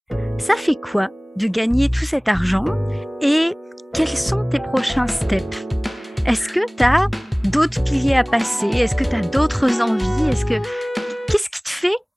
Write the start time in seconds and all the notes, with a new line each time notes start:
0.10 A1 B3 E4 G#4 A4 C#5
1.70 B1
2.34 G1
2.65 G#1 B3 F#4 G#4 A#4 D5
3.93 C#2 B3 F4 A4 C#5 E5
4.26 B1
4.58 G4 C#5 G5
4.77 snare
4.89 F1 B4 F5
5.08 E5, snare
5.21 F#1 A3 E4 F#4 G#4 C#5, kick, closed hi-hat
5.39 closed hi-hat
5.53 closed hi-hat
5.70 kick, closed hi-hat
5.84 snare, closed hi-hat
6.04 closed hi-hat
6.17 kick, closed hi-hat
6.36 closed hi-hat
6.49 closed hi-hat
6.68 closed hi-hat
6.80 G#1, kick, closed hi-hat
6.98 closed hi-hat
7.13 snare, closed hi-hat
7.32 kick, closed hi-hat
7.44 A#1, closed hi-hat
7.63 closed hi-hat
7.76 B1 B3 D4 F#4 A4 C#5, kick, closed hi-hat
7.94 closed hi-hat
8.08 kick, closed hi-hat
8.26 G#5 C#6, closed hi-hat
8.39 F#5 B5, snare, closed hi-hat
8.59 E5 A5, snare, closed hi-hat
8.72 C#5 F#5, kick, closed hi-hat
8.91 A4 D5, kick, closed hi-hat
9.04 E2 B3 D4 F#4 G#4 C#5, closed hi-hat
9.23 closed hi-hat
9.35 D2, kick, closed hi-hat
9.54 closed hi-hat
9.68 F#4 G#5 C#6, snare, closed hi-hat
9.87 closed hi-hat
10.00 G#1 F#5 B5, closed hi-hat
10.18 C#5 F#5, closed hi-hat
10.32 A1 G#4, kick, closed hi-hat
10.64 B4, closed hi-hat
10.81 closed hi-hat
10.95 snare, closed hi-hat
11.28 A4, kick, closed hi-hat